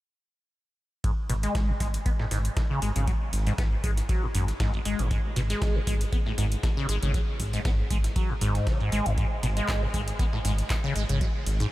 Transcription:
1.04 acid bass G#2, kick, closed hi-hat, ride
1.29 analog synth bass G#1, acid bass B2, open hi-hat, ride
1.43 acid bass G#3, closed hi-hat, ride
1.55 analog synth bass G#1, kick, snare, closed hi-hat, ride
1.69 acid bass G#2
1.80 analog synth bass G#1, acid bass G#3, kick, snare, open hi-hat, ride
1.94 closed hi-hat, ride
2.06 acid bass B3, kick, closed hi-hat, ride
2.19 acid bass A2, snare
2.31 analog synth bass G#1, acid bass G#2, snare, open hi-hat, ride
2.45 closed hi-hat
2.57 acid bass B2, kick, snare, closed hi-hat, ride
2.70 acid bass C#3
2.82 analog synth bass G#1, acid bass G#3, open hi-hat, ride
2.96 analog synth bass G#1, acid bass C#3, closed hi-hat
3.07 acid bass F#3, kick, closed hi-hat, ride
3.33 analog synth bass G#1, open hi-hat, ride
3.47 acid bass G#2, open hi-hat, ride
3.58 analog synth bass G#1, acid bass B3, kick, snare, closed hi-hat, ride
3.84 analog synth bass G#1, acid bass G#3, kick, open hi-hat, ride
3.97 snare, closed hi-hat
4.09 acid bass F#3, kick, closed hi-hat, ride
4.23 acid bass F#2
4.35 analog synth bass G#1, acid bass F#2, open hi-hat, ride
4.48 snare, closed hi-hat
4.60 acid bass G#2, kick, snare, closed hi-hat, ride
4.74 acid bass G#1, ride
4.85 analog synth bass G#1, acid bass G#3, open hi-hat, ride
4.99 analog synth bass G#1, acid bass G#2, closed hi-hat
5.11 acid bass G#2, kick, closed hi-hat, ride
5.36 analog synth bass G#1, acid bass B2, open hi-hat, ride
5.50 acid bass G#3, closed hi-hat, ride
5.62 analog synth bass G#1, kick, snare, closed hi-hat, ride
5.75 acid bass G#2
5.87 analog synth bass G#1, acid bass G#3, kick, snare, open hi-hat, ride
6.01 closed hi-hat, ride
6.12 acid bass B3, kick, closed hi-hat, ride
6.26 acid bass A2, snare
6.38 analog synth bass G#1, acid bass G#2, snare, open hi-hat, ride
6.52 closed hi-hat
6.63 acid bass B2, kick, snare, closed hi-hat, ride
6.77 acid bass C#3
6.89 analog synth bass G#1, acid bass G#3, open hi-hat, ride
7.03 analog synth bass G#1, acid bass C#3, closed hi-hat
7.14 acid bass F#3, kick, closed hi-hat, ride
7.40 analog synth bass G#1, kick, open hi-hat, ride
7.53 acid bass G#2, open hi-hat, ride
7.65 analog synth bass G#1, acid bass B3, kick, snare, closed hi-hat, ride
7.90 analog synth bass G#1, acid bass G#3, kick, open hi-hat, ride
8.04 snare, closed hi-hat
8.16 acid bass F#3, kick, closed hi-hat, ride
8.30 acid bass F#2
8.41 analog synth bass G#1, acid bass G#2, open hi-hat, ride
8.55 snare, closed hi-hat
8.67 acid bass C#3, kick, snare, closed hi-hat, ride
8.80 acid bass G#2, ride
8.92 analog synth bass G#1, acid bass G#3, open hi-hat, ride
9.06 analog synth bass G#1, acid bass F#2, closed hi-hat
9.18 acid bass G#2, kick, closed hi-hat, ride
9.43 analog synth bass G#1, acid bass B2, open hi-hat, ride
9.57 acid bass G#3, closed hi-hat, ride
9.68 analog synth bass G#1, kick, snare, clap, closed hi-hat, ride
9.82 acid bass G#2
9.94 analog synth bass G#1, acid bass G#3, kick, open hi-hat, ride
10.08 closed hi-hat, ride
10.19 acid bass B3, kick, closed hi-hat, ride
10.33 acid bass A2, snare
10.45 analog synth bass G#1, acid bass G#2, snare, open hi-hat, ride
10.58 closed hi-hat
10.70 acid bass B2, kick, snare, clap, closed hi-hat, ride
10.84 acid bass C#3
10.96 analog synth bass G#1, acid bass G#3, open hi-hat, ride
11.09 analog synth bass G#1, acid bass C#3, closed hi-hat
11.21 acid bass F#3, kick, closed hi-hat, ride
11.46 analog synth bass G#1, open hi-hat, ride
11.60 acid bass G#2, open hi-hat, ride

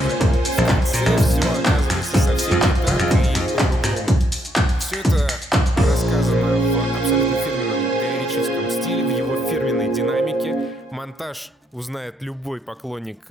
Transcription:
Already playing: analog polysynth A#3 C#4 F4 G#4 C5, string machine C#4 C5 G#5
0.09 closed hi-hat, shaker
0.20 slap bass A#1, analog polysynth A#3 C#4 F4 G#4 C5, kick, closed hi-hat, shaker
0.34 closed hi-hat
0.45 open hi-hat, shaker
0.58 slap bass A#1, closed hi-hat, shaker
0.69 slap bass A#1, kick, clap, closed hi-hat, shaker
0.82 closed hi-hat
0.93 slap bass A#2, open hi-hat, shaker
1.06 slap bass A#1, finger snap, closed hi-hat, shaker
1.17 analog polysynth A#3 C#4 F4 G#4 C5, kick, closed hi-hat, shaker
1.30 closed hi-hat, shaker
1.41 slap bass A#1, finger snap, open hi-hat, shaker
1.54 closed hi-hat, shaker
1.66 kick, clap, closed hi-hat, shaker
1.79 closed hi-hat
1.90 slap bass F2, string machine F4 D#5, finger snap, open hi-hat, shaker
2.03 closed hi-hat, shaker
2.13 slap bass F2, analog polysynth C4 D#4 F4 G#4 C5, kick, closed hi-hat, shaker
2.27 closed hi-hat
2.39 open hi-hat, shaker
2.51 slap bass F2, closed hi-hat, shaker
2.62 slap bass F2, kick, clap, closed hi-hat, shaker
2.75 closed hi-hat
2.87 slap bass F1, open hi-hat, shaker
2.99 slap bass F2, finger snap, closed hi-hat, shaker
3.10 analog polysynth C4 D#4 F4 G#4 C5, kick, closed hi-hat, shaker
3.24 closed hi-hat, shaker
3.35 slap bass F2, finger snap, open hi-hat, shaker
3.48 closed hi-hat, shaker
3.59 kick, clap, closed hi-hat, shaker
3.72 closed hi-hat
3.84 slap bass G#2, finger snap, open hi-hat, shaker
3.96 closed hi-hat, shaker
4.08 kick, closed hi-hat, shaker
4.21 closed hi-hat
4.32 open hi-hat, shaker
4.45 closed hi-hat, shaker
4.56 kick, clap, closed hi-hat, shaker
4.69 closed hi-hat
4.81 open hi-hat, shaker
4.93 finger snap, closed hi-hat, shaker
5.05 kick, closed hi-hat, shaker
5.17 closed hi-hat, shaker
5.29 finger snap, open hi-hat, shaker
5.42 closed hi-hat, shaker
5.53 kick, clap, closed hi-hat, shaker
5.66 closed hi-hat, shaker
5.76 slap bass A#1, analog polysynth A#3 C#4 F4 G#4 C5, string machine C#4 C5 G#5, kick, crash

